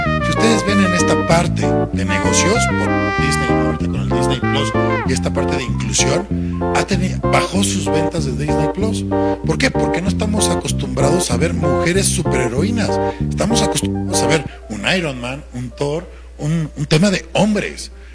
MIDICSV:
0, 0, Header, 1, 4, 480
1, 0, Start_track
1, 0, Tempo, 312826
1, 86, Time_signature, 4, 2, 24, 8
1, 22203, End_track
2, 0, Start_track
2, 0, Title_t, "Trumpet"
2, 0, Program_c, 0, 56
2, 77, Note_on_c, 0, 75, 93
2, 300, Note_off_c, 0, 75, 0
2, 309, Note_on_c, 0, 74, 85
2, 533, Note_off_c, 0, 74, 0
2, 542, Note_on_c, 0, 73, 79
2, 791, Note_on_c, 0, 72, 75
2, 814, Note_off_c, 0, 73, 0
2, 1051, Note_on_c, 0, 74, 90
2, 1074, Note_off_c, 0, 72, 0
2, 1280, Note_off_c, 0, 74, 0
2, 1298, Note_on_c, 0, 75, 94
2, 1987, Note_off_c, 0, 75, 0
2, 3197, Note_on_c, 0, 62, 93
2, 3429, Note_off_c, 0, 62, 0
2, 3443, Note_on_c, 0, 72, 94
2, 3897, Note_off_c, 0, 72, 0
2, 3906, Note_on_c, 0, 77, 97
2, 4140, Note_on_c, 0, 70, 89
2, 4163, Note_off_c, 0, 77, 0
2, 4391, Note_on_c, 0, 67, 102
2, 4414, Note_off_c, 0, 70, 0
2, 5786, Note_off_c, 0, 67, 0
2, 6787, Note_on_c, 0, 67, 96
2, 7020, Note_on_c, 0, 72, 80
2, 7043, Note_off_c, 0, 67, 0
2, 7256, Note_off_c, 0, 72, 0
2, 7271, Note_on_c, 0, 74, 68
2, 7502, Note_off_c, 0, 74, 0
2, 7509, Note_on_c, 0, 72, 82
2, 7741, Note_off_c, 0, 72, 0
2, 22203, End_track
3, 0, Start_track
3, 0, Title_t, "Transistor combo organ"
3, 0, Program_c, 1, 18
3, 565, Note_on_c, 1, 58, 71
3, 575, Note_on_c, 1, 63, 69
3, 576, Note_on_c, 1, 67, 85
3, 900, Note_off_c, 1, 58, 0
3, 905, Note_off_c, 1, 63, 0
3, 905, Note_off_c, 1, 67, 0
3, 1515, Note_on_c, 1, 58, 73
3, 1523, Note_on_c, 1, 63, 69
3, 1524, Note_on_c, 1, 70, 86
3, 1854, Note_off_c, 1, 58, 0
3, 1858, Note_off_c, 1, 63, 0
3, 1858, Note_off_c, 1, 70, 0
3, 2493, Note_on_c, 1, 57, 89
3, 2499, Note_on_c, 1, 62, 84
3, 2501, Note_on_c, 1, 66, 100
3, 2821, Note_off_c, 1, 57, 0
3, 2824, Note_off_c, 1, 62, 0
3, 2825, Note_off_c, 1, 66, 0
3, 3436, Note_on_c, 1, 57, 76
3, 3446, Note_on_c, 1, 62, 71
3, 3451, Note_on_c, 1, 69, 89
3, 3772, Note_off_c, 1, 57, 0
3, 3776, Note_off_c, 1, 62, 0
3, 3779, Note_off_c, 1, 69, 0
3, 4390, Note_on_c, 1, 60, 74
3, 4398, Note_on_c, 1, 63, 73
3, 4402, Note_on_c, 1, 67, 79
3, 4727, Note_off_c, 1, 60, 0
3, 4731, Note_off_c, 1, 63, 0
3, 4733, Note_off_c, 1, 67, 0
3, 5345, Note_on_c, 1, 60, 95
3, 5353, Note_on_c, 1, 63, 92
3, 5356, Note_on_c, 1, 67, 101
3, 5684, Note_off_c, 1, 60, 0
3, 5688, Note_off_c, 1, 63, 0
3, 5689, Note_off_c, 1, 67, 0
3, 6303, Note_on_c, 1, 60, 91
3, 6313, Note_on_c, 1, 65, 86
3, 6313, Note_on_c, 1, 69, 103
3, 6642, Note_off_c, 1, 60, 0
3, 6646, Note_off_c, 1, 69, 0
3, 6647, Note_off_c, 1, 65, 0
3, 7272, Note_on_c, 1, 60, 81
3, 7276, Note_on_c, 1, 65, 68
3, 7281, Note_on_c, 1, 69, 84
3, 7605, Note_off_c, 1, 60, 0
3, 7607, Note_off_c, 1, 65, 0
3, 7610, Note_off_c, 1, 69, 0
3, 8229, Note_on_c, 1, 60, 82
3, 8232, Note_on_c, 1, 65, 74
3, 8241, Note_on_c, 1, 69, 92
3, 8563, Note_off_c, 1, 60, 0
3, 8565, Note_off_c, 1, 65, 0
3, 8570, Note_off_c, 1, 69, 0
3, 9188, Note_on_c, 1, 60, 80
3, 9196, Note_on_c, 1, 65, 73
3, 9196, Note_on_c, 1, 69, 89
3, 9523, Note_off_c, 1, 60, 0
3, 9527, Note_off_c, 1, 65, 0
3, 9527, Note_off_c, 1, 69, 0
3, 10144, Note_on_c, 1, 65, 75
3, 10147, Note_on_c, 1, 60, 81
3, 10156, Note_on_c, 1, 69, 90
3, 10481, Note_off_c, 1, 65, 0
3, 10483, Note_off_c, 1, 60, 0
3, 10487, Note_off_c, 1, 69, 0
3, 11097, Note_on_c, 1, 60, 91
3, 11101, Note_on_c, 1, 65, 77
3, 11115, Note_on_c, 1, 72, 98
3, 11438, Note_off_c, 1, 60, 0
3, 11440, Note_off_c, 1, 65, 0
3, 11447, Note_off_c, 1, 72, 0
3, 12069, Note_on_c, 1, 62, 84
3, 12074, Note_on_c, 1, 67, 76
3, 12078, Note_on_c, 1, 70, 90
3, 12405, Note_off_c, 1, 62, 0
3, 12407, Note_off_c, 1, 67, 0
3, 12409, Note_off_c, 1, 70, 0
3, 13012, Note_on_c, 1, 62, 87
3, 13017, Note_on_c, 1, 67, 76
3, 13029, Note_on_c, 1, 70, 89
3, 13357, Note_off_c, 1, 62, 0
3, 13359, Note_off_c, 1, 67, 0
3, 13365, Note_off_c, 1, 70, 0
3, 13980, Note_on_c, 1, 62, 85
3, 13993, Note_on_c, 1, 67, 82
3, 13994, Note_on_c, 1, 70, 94
3, 14322, Note_off_c, 1, 62, 0
3, 14328, Note_off_c, 1, 67, 0
3, 14329, Note_off_c, 1, 70, 0
3, 14951, Note_on_c, 1, 62, 84
3, 14953, Note_on_c, 1, 67, 80
3, 14961, Note_on_c, 1, 70, 93
3, 15287, Note_off_c, 1, 62, 0
3, 15289, Note_off_c, 1, 67, 0
3, 15293, Note_off_c, 1, 70, 0
3, 15911, Note_on_c, 1, 60, 77
3, 15927, Note_on_c, 1, 65, 77
3, 15932, Note_on_c, 1, 69, 93
3, 16249, Note_off_c, 1, 60, 0
3, 16256, Note_off_c, 1, 65, 0
3, 16259, Note_off_c, 1, 69, 0
3, 16883, Note_on_c, 1, 60, 79
3, 16887, Note_on_c, 1, 65, 71
3, 16901, Note_on_c, 1, 69, 92
3, 17215, Note_off_c, 1, 60, 0
3, 17217, Note_off_c, 1, 65, 0
3, 17224, Note_off_c, 1, 69, 0
3, 17837, Note_on_c, 1, 60, 80
3, 17842, Note_on_c, 1, 65, 75
3, 17853, Note_on_c, 1, 72, 92
3, 18173, Note_off_c, 1, 60, 0
3, 18176, Note_off_c, 1, 65, 0
3, 18181, Note_off_c, 1, 72, 0
3, 18796, Note_on_c, 1, 60, 77
3, 18806, Note_on_c, 1, 65, 81
3, 18808, Note_on_c, 1, 69, 89
3, 19133, Note_off_c, 1, 60, 0
3, 19138, Note_off_c, 1, 65, 0
3, 19140, Note_off_c, 1, 69, 0
3, 19759, Note_on_c, 1, 62, 82
3, 19765, Note_on_c, 1, 67, 73
3, 19772, Note_on_c, 1, 70, 91
3, 20096, Note_off_c, 1, 62, 0
3, 20099, Note_off_c, 1, 67, 0
3, 20103, Note_off_c, 1, 70, 0
3, 20709, Note_on_c, 1, 62, 83
3, 20718, Note_on_c, 1, 67, 76
3, 20723, Note_on_c, 1, 70, 96
3, 21052, Note_off_c, 1, 62, 0
3, 21056, Note_off_c, 1, 67, 0
3, 21059, Note_off_c, 1, 70, 0
3, 21671, Note_on_c, 1, 62, 81
3, 21686, Note_on_c, 1, 67, 77
3, 21691, Note_on_c, 1, 70, 94
3, 22014, Note_off_c, 1, 62, 0
3, 22022, Note_off_c, 1, 67, 0
3, 22024, Note_off_c, 1, 70, 0
3, 22203, End_track
4, 0, Start_track
4, 0, Title_t, "Fingered electric bass"
4, 0, Program_c, 2, 33
4, 90, Note_on_c, 2, 39, 96
4, 280, Note_off_c, 2, 39, 0
4, 333, Note_on_c, 2, 34, 81
4, 904, Note_off_c, 2, 34, 0
4, 1049, Note_on_c, 2, 43, 87
4, 1430, Note_off_c, 2, 43, 0
4, 1533, Note_on_c, 2, 43, 95
4, 1911, Note_off_c, 2, 43, 0
4, 2006, Note_on_c, 2, 38, 105
4, 2195, Note_off_c, 2, 38, 0
4, 2246, Note_on_c, 2, 33, 99
4, 2818, Note_off_c, 2, 33, 0
4, 2964, Note_on_c, 2, 42, 90
4, 3345, Note_off_c, 2, 42, 0
4, 3436, Note_on_c, 2, 42, 92
4, 3820, Note_off_c, 2, 42, 0
4, 3915, Note_on_c, 2, 36, 95
4, 4107, Note_off_c, 2, 36, 0
4, 4150, Note_on_c, 2, 43, 99
4, 4727, Note_off_c, 2, 43, 0
4, 4881, Note_on_c, 2, 39, 96
4, 5261, Note_off_c, 2, 39, 0
4, 5359, Note_on_c, 2, 39, 91
4, 5739, Note_off_c, 2, 39, 0
4, 5833, Note_on_c, 2, 41, 101
4, 6024, Note_off_c, 2, 41, 0
4, 6072, Note_on_c, 2, 36, 90
4, 6646, Note_off_c, 2, 36, 0
4, 6788, Note_on_c, 2, 45, 87
4, 7172, Note_off_c, 2, 45, 0
4, 7279, Note_on_c, 2, 45, 95
4, 7658, Note_off_c, 2, 45, 0
4, 7760, Note_on_c, 2, 41, 102
4, 8522, Note_off_c, 2, 41, 0
4, 8720, Note_on_c, 2, 36, 86
4, 9098, Note_off_c, 2, 36, 0
4, 9201, Note_on_c, 2, 36, 74
4, 9387, Note_off_c, 2, 36, 0
4, 9680, Note_on_c, 2, 41, 95
4, 10443, Note_off_c, 2, 41, 0
4, 10631, Note_on_c, 2, 36, 87
4, 11014, Note_off_c, 2, 36, 0
4, 11111, Note_on_c, 2, 36, 79
4, 11302, Note_off_c, 2, 36, 0
4, 11589, Note_on_c, 2, 43, 106
4, 12357, Note_off_c, 2, 43, 0
4, 12553, Note_on_c, 2, 38, 87
4, 12935, Note_off_c, 2, 38, 0
4, 13034, Note_on_c, 2, 38, 86
4, 13224, Note_off_c, 2, 38, 0
4, 13520, Note_on_c, 2, 43, 100
4, 14285, Note_off_c, 2, 43, 0
4, 14483, Note_on_c, 2, 38, 82
4, 14862, Note_off_c, 2, 38, 0
4, 14968, Note_on_c, 2, 38, 83
4, 15154, Note_off_c, 2, 38, 0
4, 15449, Note_on_c, 2, 41, 102
4, 16212, Note_off_c, 2, 41, 0
4, 16405, Note_on_c, 2, 36, 84
4, 16785, Note_off_c, 2, 36, 0
4, 16883, Note_on_c, 2, 36, 78
4, 17072, Note_off_c, 2, 36, 0
4, 17365, Note_on_c, 2, 41, 109
4, 18130, Note_off_c, 2, 41, 0
4, 18337, Note_on_c, 2, 36, 88
4, 18714, Note_off_c, 2, 36, 0
4, 18813, Note_on_c, 2, 36, 90
4, 18999, Note_off_c, 2, 36, 0
4, 19291, Note_on_c, 2, 43, 96
4, 20056, Note_off_c, 2, 43, 0
4, 20256, Note_on_c, 2, 38, 82
4, 20634, Note_off_c, 2, 38, 0
4, 20731, Note_on_c, 2, 38, 79
4, 20920, Note_off_c, 2, 38, 0
4, 21212, Note_on_c, 2, 43, 101
4, 21978, Note_off_c, 2, 43, 0
4, 22203, End_track
0, 0, End_of_file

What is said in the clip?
Si ustedes ven en esta parte de negocios, por Disney, ahorita con el Disney Plus y esta parte de inclusión, ha tenido, bajó sus ventas de Disney Plus. ¿Por qué? Porque no estamos acostumbrados a ver mujeres superheroínas. Estamos acostumbrados a ver un Iron Man, un Thor, un, tema de hombres,